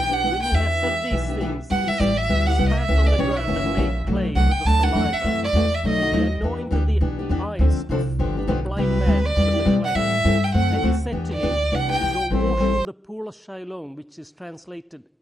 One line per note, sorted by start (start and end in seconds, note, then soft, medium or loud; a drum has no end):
0.00 0.41 B1 medium
0.00 0.10 E3 medium
0.00 0.10 B3 medium
0.00 0.15 G5 loud
0.10 0.23 B3 soft
0.10 0.22 D4 medium
0.10 0.22 G4 medium
0.10 0.42 F#5 loud
0.24 0.34 E3 medium
0.24 0.34 B3 medium
0.24 0.34 D4 medium
0.24 0.34 G4 medium
0.43 0.57 G5 medium
0.52 0.99 E2 medium
0.52 0.72 E3 medium
0.52 0.72 B3 medium
0.52 0.72 D4 medium
0.52 0.72 G4 medium
0.52 1.42 E5 medium
0.82 0.93 E3 medium
0.82 0.93 B3 medium
0.82 0.93 D4 medium
0.82 0.93 G4 medium
1.11 1.58 B1 medium
1.11 1.28 E3 medium
1.11 1.29 B3 medium
1.11 1.28 D4 medium
1.11 1.28 G4 medium
1.29 1.40 B3 soft
1.29 1.41 D4 soft
1.29 1.40 G4 medium
1.41 1.52 E3 medium
1.41 1.52 B3 medium
1.41 1.52 D4 medium
1.41 1.52 G4 medium
1.70 1.87 G1 medium
1.70 1.90 G3 medium
1.70 1.90 B3 medium
1.70 1.90 E4 medium
1.70 1.90 G4 medium
1.70 1.90 F#5 loud
1.88 2.01 E5 medium
1.88 muted upright bass stroke soft
2.00 2.29 A1 medium
2.00 2.10 G3 medium
2.00 2.11 B3 medium
2.00 2.11 E4 medium
2.00 2.11 G4 medium
2.00 2.19 D5 medium
2.17 2.48 E5 medium
2.29 2.58 D2 medium
2.29 2.46 G3 medium
2.29 2.46 B3 medium
2.29 2.47 E4 medium
2.29 2.45 G4 medium
2.46 2.58 B3 soft
2.46 2.58 E4 medium
2.46 2.58 G4 medium
2.46 2.68 F#5 loud
2.58 2.88 C2 medium
2.58 2.69 G3 medium
2.58 2.70 B3 loud
2.58 2.70 E4 loud
2.58 2.70 G4 medium
2.69 2.79 D#5 medium
2.77 3.08 E5 medium
2.88 3.17 C#2 medium
2.88 3.08 C#3 medium
2.88 3.08 E3 medium
2.88 3.08 B3 medium
2.88 3.08 C#4 medium
2.88 3.08 G4 medium
3.07 3.21 D5 medium
3.18 3.47 B1 medium
3.18 3.29 C#3 medium
3.18 3.29 E3 medium
3.18 3.29 B3 medium
3.18 3.29 C#4 medium
3.18 3.29 G4 medium
3.18 3.38 C#5 medium
3.37 3.95 E5 medium
3.48 3.76 F#1 medium
3.48 3.65 C#3 medium
3.48 3.64 E3 medium
3.48 3.65 A#3 medium
3.48 3.64 C#4 medium
3.48 3.64 F#4 medium
3.65 3.77 A#3 medium
3.65 3.77 C#4 medium
3.65 3.77 F#4 medium
3.77 4.06 A#1 medium
3.77 3.88 C#3 medium
3.77 3.88 E3 medium
3.77 3.88 A#3 medium
3.77 3.88 C#4 loud
3.77 3.88 F#4 medium
4.07 4.35 B1 medium
4.07 4.26 B2 medium
4.07 4.26 F#3 medium
4.07 4.26 A3 medium
4.07 4.26 D4 medium
4.07 4.26 F#4 medium
4.35 4.52 C2 medium
4.35 4.46 B2 medium
4.35 4.47 F#3 medium
4.35 4.47 A3 medium
4.35 4.47 D4 medium
4.35 4.47 F#4 loud
4.35 4.53 F#5 loud
4.52 4.68 G5 medium
4.52 muted upright bass stroke soft
4.65 4.94 D2 medium
4.65 4.83 B2 medium
4.65 4.83 F#3 medium
4.65 4.83 A3 medium
4.65 4.82 D4 medium
4.65 4.81 F#4 medium
4.65 4.85 A5 loud
4.82 4.94 A3 soft
4.82 4.94 D4 medium
4.82 4.94 F#4 medium
4.82 5.15 F#5 loud
4.94 5.11 E2 medium
4.94 5.05 B2 medium
4.94 5.06 F#3 medium
4.94 5.06 A3 medium
4.94 5.06 D4 medium
4.94 5.06 F#4 loud
5.13 5.42 E5 medium
5.13 muted upright bass stroke soft
5.24 5.53 F#2 medium
5.24 5.43 C3 medium
5.24 5.43 E3 medium
5.24 5.44 A3 medium
5.24 5.44 E4 medium
5.24 5.44 F#4 medium
5.44 5.76 D5 medium
5.53 5.82 E2 medium
5.53 5.65 C3 medium
5.53 5.65 E3 medium
5.53 5.65 A3 medium
5.53 5.65 E4 medium
5.53 5.65 F#4 loud
5.74 5.85 E5 medium
5.84 6.11 B1 medium
5.84 6.00 B2 medium
5.84 6.01 F#3 medium
5.84 6.01 A3 medium
5.84 6.01 D#4 medium
5.84 6.01 F#4 medium
5.88 6.29 D#5 medium
6.02 6.12 A3 medium
6.02 6.13 D#4 medium
6.02 6.13 F#4 medium
6.12 6.41 D#2 medium
6.12 6.23 B2 medium
6.12 6.24 F#3 medium
6.12 6.24 A3 medium
6.12 6.24 D#4 medium
6.12 6.24 F#4 loud
6.42 6.70 E2 medium
6.42 6.62 E3 medium
6.42 6.62 B3 medium
6.42 6.62 D4 medium
6.42 6.62 G4 medium
6.71 7.00 D2 medium
6.71 6.82 E3 medium
6.71 6.82 B3 medium
6.71 6.82 D4 medium
6.71 6.82 G4 medium
7.01 7.29 B1 medium
7.01 7.18 E3 medium
7.01 7.18 B3 medium
7.01 7.18 D4 medium
7.01 7.17 G4 medium
7.19 7.29 B3 medium
7.19 7.30 D4 medium
7.19 7.30 G4 medium
7.29 7.58 E2 medium
7.29 7.41 E3 medium
7.29 7.41 B3 medium
7.29 7.41 D4 medium
7.29 7.41 G4 medium
7.59 7.75 D2 medium
7.59 7.79 D3 medium
7.59 7.79 F3 medium
7.59 7.79 C4 medium
7.59 7.79 D4 medium
7.59 7.79 A4 medium
7.77 muted upright bass stroke soft
7.89 8.18 C2 medium
7.89 8.00 D3 medium
7.89 8.01 F3 medium
7.89 8.01 C4 medium
7.89 8.01 D4 loud
7.89 8.01 A4 loud
8.19 8.47 G1 medium
8.19 8.36 D3 medium
8.19 8.36 F3 medium
8.19 8.36 B3 medium
8.19 8.36 D4 medium
8.19 8.36 G4 medium
8.37 8.47 B3 soft
8.37 8.47 D4 medium
8.37 8.47 G4 medium
8.47 8.76 B1 medium
8.47 8.58 D3 medium
8.47 8.59 F3 medium
8.47 8.59 B3 medium
8.47 8.59 D4 loud
8.47 8.59 G4 medium
8.77 9.06 C2 medium
8.77 8.97 C3 medium
8.77 8.97 G3 medium
8.77 8.97 B3 medium
8.77 8.97 E4 medium
8.77 8.97 G4 medium
8.77 9.27 B4 medium
9.06 9.35 D2 medium
9.06 9.18 C3 medium
9.06 9.18 G3 medium
9.06 9.18 B3 medium
9.06 9.18 E4 loud
9.06 9.18 G4 medium
9.25 9.66 D5 medium
9.36 9.65 E2 medium
9.36 9.53 C3 medium
9.36 9.53 G3 medium
9.36 9.53 B3 medium
9.36 9.53 E4 medium
9.36 9.52 G4 medium
9.53 9.65 B3 medium
9.53 9.65 E4 medium
9.53 9.65 G4 medium
9.65 9.94 B2 medium
9.65 9.76 C3 medium
9.65 9.76 G3 loud
9.65 9.77 B3 medium
9.65 9.77 E4 medium
9.65 9.77 G4 medium
9.85 9.97 F#5 loud
9.95 10.24 A2 medium
9.95 10.14 E3 medium
9.95 10.14 G3 medium
9.95 10.15 C4 medium
9.95 10.15 E4 medium
9.95 10.15 A4 medium
9.95 10.46 E5 loud
10.24 10.53 G2 medium
10.24 10.35 E3 medium
10.24 10.35 G3 medium
10.24 10.35 C4 medium
10.24 10.36 E4 medium
10.24 10.36 A4 loud
10.44 10.54 G5 medium
10.54 10.83 F#2 medium
10.54 10.71 D3 medium
10.54 10.71 A3 medium
10.54 10.71 C4 medium
10.54 10.71 F#4 medium
10.54 10.70 A4 medium
10.54 10.82 F#5 medium
10.71 10.82 C4 soft
10.71 10.83 F#4 medium
10.71 10.83 A4 medium
10.82 11.12 D2 medium
10.82 10.94 D3 medium
10.82 10.94 A3 medium
10.82 10.94 C4 loud
10.82 10.94 F#4 loud
10.82 10.95 A4 loud
11.12 11.36 E2 medium
11.12 11.32 E3 medium
11.12 11.32 B3 medium
11.12 11.33 D4 medium
11.12 11.32 G4 medium
11.33 11.76 D5 medium
11.42 11.68 D2 medium
11.42 11.53 E3 medium
11.42 11.53 B3 medium
11.42 11.54 D4 medium
11.42 11.54 G4 medium
11.72 11.97 C2 medium
11.72 11.89 E3 medium
11.72 11.89 B3 medium
11.72 11.88 D4 medium
11.72 11.87 G4 medium
11.72 11.91 F#5 loud
11.88 11.99 B3 soft
11.88 12.00 D4 medium
11.88 12.00 G4 medium
11.88 12.18 G5 loud
12.01 12.27 B1 medium
12.01 12.12 E3 medium
12.01 12.12 B3 medium
12.01 12.12 D4 medium
12.01 12.12 G4 loud
12.30 12.78 A1 medium
12.30 12.50 E3 medium
12.30 12.50 G3 medium
12.30 12.51 C4 medium
12.30 12.51 E4 medium
12.30 12.51 A4 medium
12.30 12.85 C5 loud
12.60 12.71 E3 medium
12.60 12.71 G3 medium
12.60 12.71 C4 medium
12.60 12.71 E4 medium
12.60 12.71 A4 medium